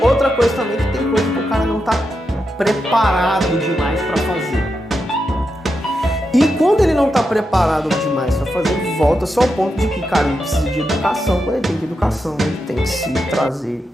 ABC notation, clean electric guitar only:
X:1
M:4/4
L:1/8
Q:1/4=160
K:Amix
V:1 name="Clean electric guitar"
[ce] [ce] [A=c] [Ac] [Ac] [^CA] [CA] [CA] | E z6 [=ce] | [=ce] [ce] [Ac] [Ac] [Ac] [FA] [FA] [FA] | G z2 b3 z b |
e c e4 z2 | z2 c3 B A A | z4 (3A =c e (3A c d | (3e =c d (3e a d d z3 |
z4 (3A =c e (3A c c |]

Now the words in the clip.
outra coisa também que tem coisa que o cara não está preparado demais para fazer. E quando ele não está preparado demais para fazer, volta-se ao ponto de que, cara, ele precisa de educação. Quando ele tem que educação, ele tem que se trazer